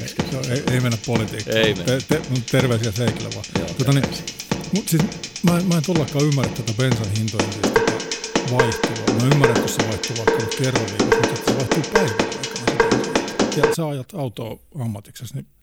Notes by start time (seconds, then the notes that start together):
0.08 closed hi-hat
0.20 kick, closed hi-hat
0.32 closed hi-hat
0.44 closed hi-hat
0.56 closed hi-hat
0.68 kick, closed hi-hat
0.80 closed hi-hat
0.92 closed hi-hat
1.04 closed hi-hat
1.16 kick, closed hi-hat
1.28 closed hi-hat
1.40 closed hi-hat
1.52 closed hi-hat
1.63 kick, closed hi-hat
1.76 closed hi-hat
1.88 closed hi-hat
2.00 closed hi-hat
2.12 kick, closed hi-hat
2.24 closed hi-hat
2.35 closed hi-hat
2.48 closed hi-hat
2.60 kick, closed hi-hat
2.72 closed hi-hat
2.83 closed hi-hat
2.96 closed hi-hat
3.08 kick, closed hi-hat
3.20 closed hi-hat
3.32 closed hi-hat
3.44 closed hi-hat
3.56 kick, closed hi-hat
3.68 closed hi-hat
3.79 closed hi-hat
3.92 closed hi-hat
4.04 kick, closed hi-hat
4.16 closed hi-hat
4.28 closed hi-hat
4.40 closed hi-hat
4.51 kick, closed hi-hat
4.64 closed hi-hat
4.76 closed hi-hat
4.88 closed hi-hat
5.00 kick, closed hi-hat
5.12 closed hi-hat
5.23 closed hi-hat
5.36 closed hi-hat
5.47 kick, closed hi-hat
5.60 closed hi-hat
5.71 closed hi-hat
5.84 closed hi-hat
5.95 kick, closed hi-hat
6.08 closed hi-hat
6.20 closed hi-hat
6.32 closed hi-hat
6.44 kick, closed hi-hat
6.56 closed hi-hat
6.68 closed hi-hat
6.80 closed hi-hat
6.92 kick, closed hi-hat
7.04 closed hi-hat
7.16 closed hi-hat
7.28 closed hi-hat
7.39 kick, closed hi-hat
7.52 closed hi-hat
7.64 open hi-hat, low conga
7.76 cross-stick, closed hi-hat
7.88 kick, closed hi-hat
8.00 closed hi-hat
8.12 open hi-hat
8.24 closed hi-hat
8.35 kick, closed hi-hat
8.48 closed hi-hat
8.59 cross-stick, open hi-hat
8.72 closed hi-hat
8.83 kick, closed hi-hat
8.96 closed hi-hat
9.07 open hi-hat, low conga
9.20 closed hi-hat
9.31 kick, closed hi-hat
9.44 cross-stick, closed hi-hat
9.55 open hi-hat, low conga
9.68 closed hi-hat
9.79 kick, closed hi-hat
9.92 closed hi-hat
10.04 open hi-hat
10.16 closed hi-hat
10.27 kick, cross-stick, closed hi-hat
10.40 closed hi-hat
10.51 open hi-hat
10.64 closed hi-hat
10.75 kick, closed hi-hat
10.88 closed hi-hat
10.99 open hi-hat, low conga
11.12 cross-stick, closed hi-hat
11.23 kick, closed hi-hat
11.36 closed hi-hat
11.47 open hi-hat, low conga
11.60 closed hi-hat
11.71 kick, closed hi-hat
11.84 closed hi-hat
11.96 cross-stick, open hi-hat
12.08 closed hi-hat
12.19 kick, closed hi-hat
12.32 closed hi-hat
12.43 open hi-hat
12.56 closed hi-hat
12.67 kick, closed hi-hat
12.80 cross-stick, closed hi-hat
12.91 open hi-hat, low conga
13.04 closed hi-hat
13.15 kick, closed hi-hat
13.28 closed hi-hat
13.39 open hi-hat, low conga
13.52 closed hi-hat
13.63 kick, cross-stick, closed hi-hat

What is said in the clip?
miksi se no, ei, ei, mennä politiikkaan. Ei Te- mennä. Te, mut terveisiä Seikille vaan. Joo, Tota niin, terveisiä. Mut siis mä, en- mä en todellakaan ymmärrä tätä bensan hintojen siis tota vaihtelua. Mä ymmärrän, että se vaihtuu vaikka nyt kerran viikossa, mutta että se vaihtuu päivän aikana se bensan hinta. Tiedät, sä ajat autoa ammatiksesi, niin